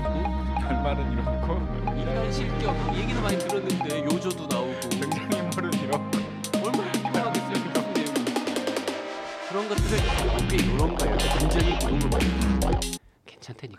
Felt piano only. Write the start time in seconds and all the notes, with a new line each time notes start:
0.05 D#5
0.66 F5
1.26 D#5
2.08 C5
3.29 C5
3.90 D5
4.51 C5
5.32 D#5
6.54 D#5
7.14 F5
7.75 D#5
8.56 C5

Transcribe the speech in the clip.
응? 결말은 이렇고 등장, 인간 실격. 어, 얘기는 많이 들었는데 요조도 나오고. 등장인물은 이렇고 얼마나 궁금하겠어 이게 무슨 내용인지. 그런 것들을 다 요게 요런 거예요. 반전이 요런 겁니다. 이거 다 괜찮다니까.